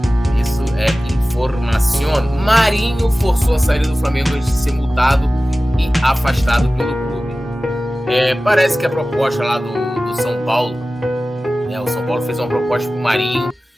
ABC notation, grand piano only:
X:1
M:4/4
L:1/8
Q:1/4=142
K:Bbphr
V:1 name="Grand piano" clef=bass
B,, D,2 B,, B,,3 B,, | B,, D,2 B,, B,,3 B,, | =B,, ^D,2 B,, B,,3 B,, | =B,, ^D,2 B,, B,,3 B,, |
B,, D,2 B,, B,,3 B,, | B,, D,2 B,, B,,3 B,, | =B,, ^D,2 B,, B,,3 B,, | =B,, ^D,2 B,, B,,3 B,, |]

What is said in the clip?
Isso é informação. Marinho forçou a saída do Flamengo antes de ser multado e afastado pelo clube. É, parece que a proposta lá do, do São Paulo né? O São Paulo fez uma proposta para o Marinho